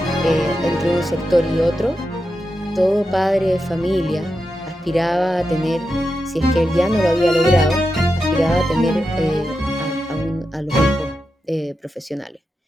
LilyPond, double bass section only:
\new Staff \with { instrumentName = "Double bass section" } { \clef bass \time 2/4 \key des \major \tempo 4 = 113 f,,4 ges,,4 | aes,,4. r8 | aes,,4. ges,,8 | f,,4 des,8 aes,,16 ges,,16 |
bes,,4 a,,4 | bes,,4 f,,4 | ees,4 aes,,4 | ges,,4 f,,4 |
ges,,4 aes,,4 | des,4 aes,,4 | des,8 r4. | }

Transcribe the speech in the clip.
eh, entre un sector y otro, todo padre de familia aspiraba a tener, si es que él ya no lo había logrado, aspiraba a tener eh, a, a, los hijos profesionales.